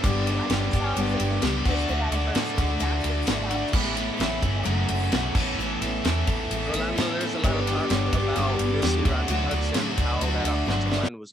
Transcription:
<<
  \new Staff \with { instrumentName = "Electric slide guitar" } { \time 4/4 \key d \major \tempo 4 = 130 r1 | r1 | r1 | r1 |
\tuplet 3/2 { cis''8 b'8 g'8 cis''8 b'8 g'8 } g'4. r8 | r1 | }
  \new Staff \with { instrumentName = "Steel-string acoustic guitar" } { \time 4/4 \key d \major <g, d g b d' g'>8 <g b d' g'>8 <g b d' g'>8 <g b d' g'>8 <g, d g b d' g'>8 <g b d' g'>8 <g b d' g'>8 <a d' fis'>8 | <d a d' fis'>8 <a d' fis'>8 <d a d' fis'>8 <a d' fis'>8 <d a d' fis'>8 <a d' fis'>8 <d a d' fis'>8 <a d' fis'>8 | <a, e b cis' e'>8 <b cis' e'>8 <e b cis' e'>8 <b cis' e'>8 <fis, cis fis a cis' fis'>8 <fis a cis' fis'>8 <fis a cis' fis'>8 <b cis' e'>8 | <a, e b cis' e'>8 <b cis' e'>8 <e b cis' e'>8 <b cis' e'>8 <a, e b cis' e'>8 <b cis' e'>8 <e b cis' e'>8 <b cis' e'>8 |
<g, d g b d' g'>8 <g b d' g'>8 <g b d' g'>8 <g b d' g'>8 <g, d g b d' g'>8 <g b d' g'>8 <g b d' g'>8 <a d' fis'>8 | <d fis a d' fis'>8 <a d' fis'>8 <fis a d' fis'>8 <a d' fis'>8 <d fis a d' fis'>8 <a d' fis'>8 <fis a d' fis'>8 <a d' fis'>8 | }
  \new Staff \with { instrumentName = "Overdriven electric guitar" } { \time 4/4 \key d \major <g, d g b d' g'>8 <g b d' g'>8 <g b d' g'>8 <g b d' g'>4. <g, d g b d' g'>8 <d a d' fis'>8 | <d a d' fis'>8 <a d' fis'>8 <d a d' fis'>8 <a d' fis'>4. <d a d' fis'>8 <a d' fis'>8 | <a, e a cis' e'>8 <a cis' e'>8 <e a cis' e'>8 <a cis' e'>8 <fis, cis fis a cis' fis'>4 <fis, cis fis a cis' fis'>8 <a, e a cis' a'>8 | <a, e a cis' a'>8 <a cis' a'>8 <e a cis' a'>8 <a cis' a'>4. <a, e a cis' a'>8 <a cis' a'>8 |
<g, d g b d' g'>8 <g b d' g'>8 <g b d' g'>8 <g b d' g'>4. <g, d g b d' g'>8 <d fis a d' fis'>8 | <d fis a d' fis'>8 <a d' fis'>8 <fis a d' fis'>8 <a d' fis'>4. <d fis a d' fis'>8 <a d' fis'>8 | }
  \new Staff \with { instrumentName = "Fingered electric bass" } { \clef bass \time 4/4 \key d \major g,,4 g,,8 g,,8 g,,8 g,,8 cis,8 d,8 | d,8 d,8 a,8 d,8 d,8 d,8 gis,,4 | a,,4 a,,8 g,,8 fis,,8 fis,,8 b,,8 a,,8 | a,,8 a,,8 e,8 a,,8 a,,8 a,,8 a,4 |
g,,4 g,,8 g,,8 g,,8 g,,8 e,8 d,8 | d,8 d,8 a,8 d,8 d,8 d,8 g,,4 | }
  \new DrumStaff \with { instrumentName = "Drums" } \drummode { \time 4/4 <bd cymr>8 cymr8 <cymr sn>8 <bd cymr>8 cymr8 cymr8 <cymr sn>8 <cymc bd>8 | r8 cymr8 <cymr sn>8 <bd cymr>8 cymr8 cymr8 <cymr sn>8 cymr8 | <cymc bd>8 cymr8 <cymr sn>8 <bd cymr>8 cymr8 cymr8 <cymr sn>8 <cymc bd>8 | r8 cymr8 <cymr sn>8 <bd cymr>8 cymr8 cymr8 <cymr sn>8 cymr8 |
<bd cymr>8 cymr8 <cymr sn>8 <bd cymr>8 cymr8 cymr8 <cymr sn>8 <bd cymr>8 | cymr8 cymr8 <cymr sn>8 <bd cymr>8 cymr8 cymr8 sn8 sn16 sn16 | }
>>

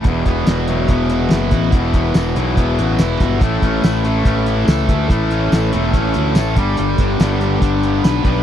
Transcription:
<<
  \new Staff \with { instrumentName = "Distorted electric guitar" } { \time 4/4 \key e \dorian \tempo 4 = 143 e,8 b8 fis'8 fis8 b8 fis'8 e'8 fis'8 | e,8 b8 fis'8 fis8 b8 fis'8 e'8 fis'8 | a,8 cis'8 e'8 a8 cis'8 e'8 a'8 e'8 | a,8 cis'8 e'8 a8 cis'8 e'8 a'8 g8 |
g8 d'8 b8 g8 d'8 b8 b'8 b8 | }
  \new Staff \with { instrumentName = "Distorted electric guitar" } { \clef bass \time 4/4 \key e \dorian <e, b, e>4. <e, b, e>2~ <e, b, e>8 | <e, b, e>4. <e, b, e>2~ <e, b, e>8 | <a, e a>4. <a, e a>2~ <a, e a>8 | <a, e a>4. <a, e a>2 <g, d g>8~ |
<g, d g>4 <g, d g>2~ <g, d g>8 <g, d g>8 | }
  \new Staff \with { instrumentName = "Fingered electric bass" } { \clef bass \time 4/4 \key e \dorian e,,8 e,,8 e,,4 e,,4 fis,,8 a,,8 | e,,4 e,,8 b,,8 e,,8 a,,8 e,,8 g,,8 | a,,8 a,,8 a,,4 a,,4 cis,8 d,8 | a,,4 a,,8 e,,8 a,,8 d,8 a,,8 g,,8 |
g,,8 g,,8 g,,4 g,,4 b,,8 b,,8 | }
  \new DrumStaff \with { instrumentName = "Drums" } \drummode { \time 4/4 <hh bd>8 <hh bd>8 <hh sn tamb>8 hh8 <hh bd>8 hh8 <hh sn tamb>8 <hh bd>8 | <hh bd>8 <hh bd>8 <hh sn tamb>8 hh8 <hh bd>8 hh8 <hh sn tamb>8 <hh bd sn>8 | <hh bd>8 <hh bd>8 <hh sn tamb>8 hh8 <hh bd>8 hh8 <hh sn tamb>8 <hh bd>8 | <hh bd>8 hh8 <hh sn tamb>8 hh8 <hh bd>8 hh8 <hh sn tamb>8 <hh bd>8 |
hh8 <hh bd>8 <hh sn tamb>8 hh8 <hh bd>8 hh8 <hh sn tamb>8 <hh bd>8 | }
>>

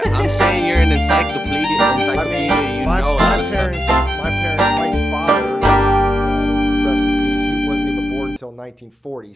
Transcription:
<<
  \new Staff \with { instrumentName = "Fiddle" } { \time 4/4 \key g \minor \tempo 4 = 172 r8 d''8 f''8 g''8 g''8 f''4 g''8 | g''8 bes''4 g''8 d''8 f''8 g''8. r16 | r8 d''8 f''8 g''8 g''8 f''4 g''8 | g''4 bes''8 f''8 g''4. r8 |
g''1~ | g''1 | }
  \new Staff \with { instrumentName = "Mandolin" } { \time 4/4 \key g \minor r4 <bes g' d'' g''>16 r4. r16 <bes g' d'' g''>16 r8. | r4 <bes g' d'' g''>16 r4. r16 <bes g' d'' g''>16 r8. | r4 <c' f' c'' a''>16 r4. r16 <c' f' c'' a''>16 r8. | r4 <bes g' d'' g''>16 r4. r16 <bes g' d'' g''>16 r8. |
<bes g' d'' g''>1~ | <bes g' d'' g''>1 | }
  \new Staff \with { instrumentName = "Five-string banjo" } { \time 4/4 \key g \minor r4 <g d'>8 r4. <g d'>8 r8 | r4 <g d'>8 r4. <g d'>8 r8 | r4 <a c' f'>8 r4. <a c' f'>8 r8 | r4 <g d'>8 r4. <g d'>8 r8 |
<g bes d' g'>1~ | <g bes d' g'>1 | }
  \new Staff \with { instrumentName = "Steel-string acoustic guitar" } { \time 4/4 \key g \minor << { r4 <g bes d' g'>8 <d' g'>8 r4 <g bes d' g'>4 | r4 <g bes d' g'>8 <d' g'>8 r4 <g bes d' g'>4 | r4 <f a c' f'>8 <c' f'>8 r2 | r4 <g bes d' g'>4 r4 <g bes d' g'>4 |
<g, d g bes d' g'>1~ | <g, d g bes d' g'>1 | } \\ { g,2 d2 | g,2 d2 | f,2 c4 f,4 | g,2 d2 |
r1 | r1 | } >> }
  \new Staff \with { instrumentName = "Upright bass" } { \clef bass \time 4/4 \key g \minor g,,2 d,2 | g,,2 a,,4 g,,4 | f,,2 c,2 | g,,2 d,2 |
g,,1~ | g,,1 | }
>>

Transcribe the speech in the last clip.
I'm saying you're an encyclopedia encyclopedia. I mean, you my, know a lot of parents, stuff. My parents, my father, who uh, rest in peace, he wasn't even born until 1940.